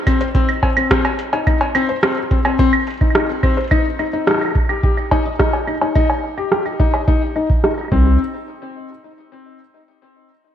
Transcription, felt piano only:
0.07 0.17 C4 loud
0.21 0.27 C5 medium
0.35 0.48 C4 loud
0.63 0.69 C4 medium
0.77 0.89 C4 medium
0.91 1.01 C4 loud
1.33 1.43 D#4 medium
1.47 1.57 D#4 medium
1.75 1.86 C4 loud
1.89 1.95 C5 medium
2.03 2.16 C4 loud
2.31 2.37 C4 medium
2.45 2.58 C4 medium
2.59 2.70 C4 loud
3.01 3.12 D#4 medium
3.15 3.26 D#4 medium
3.43 3.54 C4 loud
3.57 3.64 C5 medium
3.71 3.84 D#4 loud
3.99 4.06 D#4 medium
4.13 4.26 D#4 medium
4.27 4.38 D#4 loud
4.69 4.80 G4 medium
4.83 4.94 G4 medium
5.11 5.22 D#4 loud
5.25 5.32 D#5 medium
5.39 5.53 D#4 loud
5.67 5.74 D#4 medium
5.81 5.94 D#4 medium
5.95 6.06 D#4 loud
6.38 6.48 G4 medium
6.51 6.62 G4 medium
6.80 6.90 D#4 loud
6.94 7.00 D#5 medium
7.08 7.21 D#4 loud
7.36 7.46 D#4 medium
7.64 7.70 D#4 medium
7.92 8.18 C4 medium

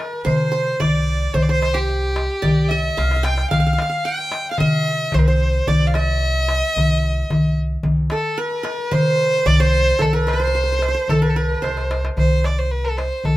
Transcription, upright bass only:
0.26 0.72 C3 medium
0.80 1.27 C2 loud
1.34 2.27 C2 medium
2.43 2.89 C2 medium
2.97 3.43 C2 loud
3.52 3.74 C2 loud
4.61 5.06 C3 medium
5.14 5.60 C2 medium
5.68 6.60 C2 loud
6.76 7.22 C2 medium
7.31 7.77 C2 medium
7.83 8.07 C2 medium
8.92 9.38 C3 loud
9.46 9.92 C2 loud
10.00 10.92 C2 medium
11.08 11.54 C2 medium
11.62 12.08 C2 medium
12.17 13.09 C2 medium
13.24 13.37 C2 medium

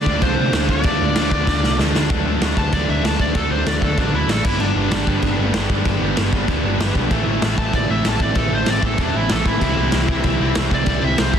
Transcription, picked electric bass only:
0.06 0.21 D2 loud
0.22 0.37 C2 loud
0.37 0.52 C3 medium
0.52 0.83 D2 loud
0.85 1.00 D2 loud
1.01 1.15 D2 medium
1.16 1.31 D2 medium
1.31 1.46 D2 loud
1.48 1.62 D2 loud
1.62 1.78 C2 medium
1.78 1.93 D2 loud
1.94 2.09 D2 loud
2.10 2.21 D2 medium
2.25 2.36 D2 medium
2.41 2.51 D2 medium
2.57 2.67 D2 medium
2.73 2.83 D2 loud
2.88 2.99 D2 medium
3.04 3.14 D2 loud
3.19 3.30 D2 medium
3.35 3.46 D2 medium
3.51 3.61 D2 medium
3.66 3.77 D2 medium
3.82 3.92 D2 medium
3.98 4.08 A1 loud
4.12 4.23 D2 medium
4.28 4.39 A1 loud
4.45 4.55 G1 loud
4.60 4.70 G1 medium
4.76 4.86 G1 medium
4.92 5.02 G1 loud
5.07 5.17 G1 loud
5.23 5.33 G1 loud
5.39 5.49 G1 medium
5.54 5.65 G1 loud
5.70 5.80 G1 medium
5.85 5.96 G1 medium
6.01 6.12 G1 loud
6.18 6.28 G1 medium
6.33 6.43 G1 loud
6.48 6.59 D2 medium
6.63 6.74 G1 medium
6.79 6.89 G1 medium
6.95 7.05 B1 medium
7.11 7.21 A1 medium
7.27 7.37 A1 medium
7.42 7.52 A1 loud
7.58 7.68 A1 medium
7.73 7.84 A1 loud
7.89 8.00 A1 medium
8.05 8.15 A1 loud
8.20 8.30 A1 loud
8.36 8.46 A1 medium
8.52 8.62 A1 medium
8.67 8.78 A1 medium
8.83 8.93 A1 medium
8.98 9.09 E1 loud
9.15 9.25 A1 medium
9.30 9.41 A1 loud
9.46 9.56 A1 loud
9.61 9.72 C2 loud
9.77 9.87 C2 medium
9.92 10.03 C2 loud
10.09 10.19 C2 medium
10.24 10.35 C2 loud
10.40 10.51 C2 medium
10.56 10.66 C2 loud
10.71 10.82 C2 loud
10.87 10.97 C2 loud
11.03 11.13 C2 medium
11.19 11.29 C2 loud
11.34 11.38 C2 loud

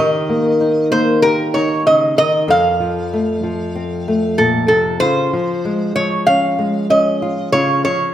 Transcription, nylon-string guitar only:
0.00 2.16 D#3 medium
0.00 1.23 G4 medium
0.29 0.91 A#3 soft
0.61 1.54 D#4 soft
0.92 2.46 A#3 medium
1.25 2.46 G4 medium
1.55 2.46 D#4 soft
1.86 2.18 C#3 medium
2.18 2.49 D#3 soft
2.48 5.01 F2 medium
2.48 4.97 A4 medium
2.80 3.43 F3 soft
3.13 4.07 A3 soft
3.43 5.33 F3 soft
3.75 5.01 C4 soft
4.08 4.98 A3 soft
4.39 4.70 A#2 medium
4.70 5.01 C3 soft
5.01 5.33 C#3 medium
5.01 7.21 F4 medium
5.33 5.96 F3 medium
5.65 6.57 G#3 soft
5.96 7.50 F3 soft
6.28 6.89 C#4 soft
6.59 7.53 G#3 soft
6.90 7.49 C#4 soft
7.22 7.53 F4 soft
7.53 7.85 C#3 medium
7.53 8.13 F4 medium
7.85 8.13 F3 soft

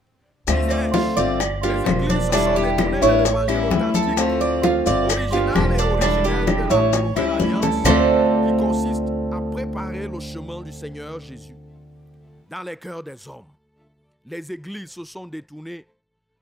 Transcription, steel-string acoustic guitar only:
0.47 1.16 D3 medium
0.47 1.16 A3 medium
0.47 1.17 C4 medium
0.47 1.16 F4 medium
1.17 1.40 A3 medium
1.17 1.40 C4 medium
1.17 1.39 F4 medium
1.41 muted steel-string acoustic guitar stroke medium
1.63 1.85 F3 medium
1.63 1.86 A#3 medium
1.63 1.86 D4 medium
1.63 1.85 G4 medium
1.86 2.32 F3 soft
1.86 2.32 A#3 soft
1.86 2.32 D4 medium
1.86 2.33 G4 medium
2.32 3.01 D3 medium
2.32 3.01 G3 medium
2.32 3.01 D4 medium
2.32 3.00 E4 medium
3.01 3.24 G3 medium
3.01 3.24 D4 medium
3.01 3.24 E4 medium
3.25 muted steel-string acoustic guitar stroke medium
3.48 3.70 G3 medium
3.48 3.70 C#4 medium
3.48 3.70 E4 medium
3.71 4.16 E3 soft
3.71 4.16 G3 soft
3.71 4.17 C#4 soft
3.71 4.17 E4 medium
4.16 4.85 D3 medium
4.16 4.86 A3 medium
4.16 4.86 C4 medium
4.16 4.85 F4 medium
4.86 5.09 A3 soft
4.86 5.09 C4 medium
4.86 5.08 F4 medium
5.10 muted steel-string acoustic guitar stroke medium
5.32 5.54 F3 soft
5.32 5.55 A#3 medium
5.32 5.55 D4 medium
5.32 5.54 G4 medium
5.56 6.01 F3 soft
5.56 6.01 A#3 soft
5.56 6.02 D4 medium
5.56 6.02 G4 soft
6.02 6.70 D3 medium
6.02 6.70 G3 medium
6.02 6.70 D4 medium
6.02 6.69 E4 medium
6.70 6.93 G3 medium
6.70 6.93 D4 medium
6.70 6.93 E4 medium
6.94 muted steel-string acoustic guitar stroke medium
7.16 7.38 G3 soft
7.16 7.39 C#4 medium
7.16 7.38 E4 medium
7.39 7.84 E3 soft
7.39 7.85 G3 soft
7.39 7.85 C#4 medium
7.39 7.85 E4 medium
7.84 12.42 D3 medium
7.84 12.43 A3 medium
7.84 12.44 C4 medium
7.84 12.45 F4 medium

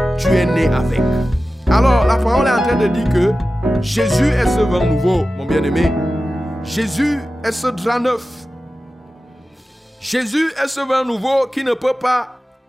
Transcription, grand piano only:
0.00 0.47 G#4 medium
0.00 0.46 B4 medium
0.00 0.28 D#5 medium
0.25 0.49 F#3 medium
0.25 0.49 G#3 medium
0.25 0.30 C#5 medium
0.29 0.49 B3 medium
0.29 0.50 D#4 medium
0.48 0.63 D#4 medium
0.48 1.29 G#4 medium
0.48 1.27 B4 medium
0.63 0.83 F#3 medium
0.63 0.84 G#3 soft
0.63 0.84 B3 soft
0.63 0.84 D#4 medium
0.96 1.17 F#3 medium
0.96 1.18 G#3 medium
0.96 1.18 B3 medium
0.96 1.19 D#4 medium
1.67 1.87 F#3 medium
1.67 1.88 G#3 medium
1.67 1.88 B3 medium
1.67 1.88 D#4 medium
1.90 2.01 C#5 medium
2.02 2.56 F#4 medium
2.02 2.57 B4 medium
2.02 2.34 D#5 medium
2.35 2.57 F#3 medium
2.35 2.57 G#3 medium
2.35 2.58 B3 medium
2.35 2.58 D#4 medium
2.35 2.57 E5 medium
2.58 3.60 B4 medium
2.58 3.60 F5 medium
2.58 3.59 G#5 loud
2.71 3.24 F3 medium
2.71 3.24 G#3 medium
2.71 3.24 B3 medium
2.71 3.25 D#4 medium
3.63 3.74 F#3 medium
3.63 3.75 G#3 medium
3.63 3.75 B3 medium
3.63 3.75 D#4 medium
3.98 4.10 C#5 medium
4.11 4.65 F#4 medium
4.11 4.45 B4 medium
4.11 4.43 D#5 medium
4.44 4.80 F#3 medium
4.44 4.80 G#3 medium
4.44 4.80 B3 medium
4.44 4.81 D#4 medium
4.44 4.78 B4 medium
4.44 4.78 D#5 medium
4.44 4.81 F#5 medium
4.81 5.69 A4 medium
4.81 5.68 E5 medium
5.48 5.84 F#3 medium
5.48 5.84 A3 soft
5.48 5.85 C#4 soft
5.48 5.85 E4 medium
5.72 9.37 E2 medium
5.80 9.41 E3 medium
5.84 9.39 E5 medium
5.88 9.45 G#3 medium
5.97 9.49 D#3 medium

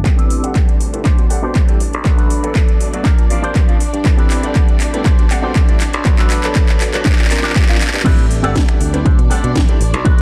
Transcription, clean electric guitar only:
0.04 muted clean electric guitar stroke loud
0.17 0.62 C4 medium
0.17 0.62 G4 medium
0.17 0.63 A4 medium
1.04 1.24 D4 medium
1.04 1.24 G4 medium
1.04 1.25 C5 medium
1.43 1.62 D4 medium
1.43 1.62 G4 medium
1.43 1.63 C5 loud
1.79 muted clean electric guitar stroke soft
2.04 muted clean electric guitar stroke loud
2.17 2.62 D4 medium
2.17 2.62 A4 medium
2.17 2.63 B4 medium
3.04 3.24 D4 medium
3.04 3.24 G4 medium
3.04 3.25 A#4 medium
3.42 3.62 D4 medium
3.42 3.62 G4 medium
3.42 3.62 C5 loud
3.79 muted clean electric guitar stroke soft
4.04 muted clean electric guitar stroke loud
4.17 4.62 C4 medium
4.17 4.62 G4 medium
4.17 4.63 B4 medium
5.04 5.24 D4 medium
5.04 5.25 G4 medium
5.04 5.25 C5 loud
5.42 5.62 D4 medium
5.42 5.62 G4 medium
5.42 5.63 C5 loud
5.80 muted clean electric guitar stroke soft
6.05 muted clean electric guitar stroke loud
6.18 6.62 D4 medium
6.18 6.62 A4 medium
6.18 6.63 B4 medium
7.05 7.24 D4 medium
7.05 7.25 G4 medium
7.05 7.25 A#4 medium
7.43 7.62 D4 medium
7.43 7.62 G4 medium
7.43 7.63 A#4 medium
7.79 muted clean electric guitar stroke soft
8.04 8.24 C4 loud
8.04 8.24 G4 loud
8.04 8.25 A4 loud
8.04 8.25 B4 loud
8.43 8.55 C4 medium
8.43 8.55 G4 medium
8.43 8.56 A4 medium
8.43 8.56 D5 loud
8.68 muted clean electric guitar stroke soft
9.05 9.18 D4 medium
9.05 9.19 G4 medium
9.05 9.19 A4 medium
9.05 9.19 C5 medium
9.30 9.55 D4 medium
9.30 9.56 G4 medium
9.30 9.56 A4 medium
9.30 9.56 D5 medium
9.80 muted clean electric guitar stroke soft
10.05 10.21 D4 loud
10.05 10.21 F#4 loud
10.05 10.21 A4 loud
10.05 10.21 B4 loud

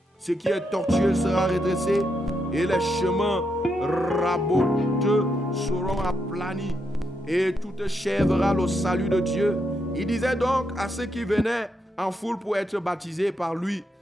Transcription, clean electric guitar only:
0.46 0.92 D#5 medium
0.93 1.05 C#5 medium
1.38 2.72 C#5 medium
2.73 3.66 A#4 medium
3.65 4.10 F#4 medium
4.10 6.78 G#4 medium
8.21 9.10 C#5 medium
9.12 11.43 C#5 medium

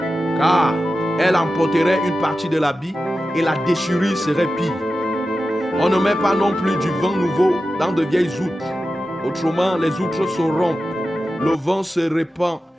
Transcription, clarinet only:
0.01 0.93 C4 loud
0.95 1.46 C4 medium
1.44 2.69 D4 medium
2.94 3.07 E4 medium
3.06 3.19 G4 medium
3.18 3.31 E4 medium
3.30 3.41 G4 medium
3.41 3.55 E4 medium
3.54 3.67 G4 medium
3.65 3.78 E4 medium
3.77 3.88 G4 medium
3.88 4.02 G4 medium
4.00 4.13 D4 medium
4.11 4.24 G4 medium
4.23 4.34 D4 medium
4.34 4.48 E4 medium
4.46 4.59 C4 medium
4.57 4.71 E4 medium
4.69 4.80 C4 medium
4.81 4.94 E4 medium
4.92 5.05 C4 medium
5.04 5.16 E4 medium
5.15 5.25 C4 medium
5.26 5.40 E4 medium
5.38 5.51 C4 medium
5.49 5.62 E4 medium
5.61 5.71 C4 medium
5.72 5.85 D4 medium
5.83 5.96 F4 medium
5.94 6.08 D4 medium
6.06 6.17 F4 medium
6.18 6.31 D4 medium
6.29 6.43 F4 medium
6.41 6.54 D4 medium
6.53 6.65 F4 medium
6.65 6.78 D4 medium
6.77 6.91 C4 medium
6.89 7.03 D4 medium
7.02 7.13 C4 medium
7.14 7.28 D4 medium
7.26 7.40 B3 medium
7.38 7.52 D4 medium
7.50 7.62 B3 medium
7.63 7.76 D4 medium
7.75 7.89 B3 medium
7.87 8.01 D4 medium
8.00 8.11 B3 medium
8.12 8.25 D4 medium
8.24 8.37 B3 medium
8.36 8.50 D4 medium
8.49 8.60 B3 medium
8.60 8.73 E4 medium
8.72 8.86 G4 medium
8.84 8.98 E4 medium
8.96 9.08 G4 soft
9.08 9.21 E4 medium
9.20 9.33 G4 medium
9.31 9.44 E4 medium
9.42 9.54 G4 medium
9.55 9.67 D4 medium
9.66 9.79 B3 medium
9.77 9.91 D4 medium
9.89 10.00 B3 medium
10.01 10.14 A3 medium
10.13 10.26 C4 medium
10.24 10.37 A3 medium
10.36 10.47 C4 medium
10.47 10.61 A3 medium
10.60 10.73 C4 medium
10.72 10.84 A3 medium
10.83 10.94 C4 medium
10.95 11.07 A3 medium
11.05 11.18 C4 medium
11.16 11.29 A3 medium
11.28 11.38 C4 medium
11.38 11.52 A3 medium
11.50 11.55 D4 medium

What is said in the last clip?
car elle emporterait une partie de l'habit et la déchirure serait pire. On ne met pas non plus du vin nouveau dans de vieilles outres. Autrement, les outres se rompent, le vin se répand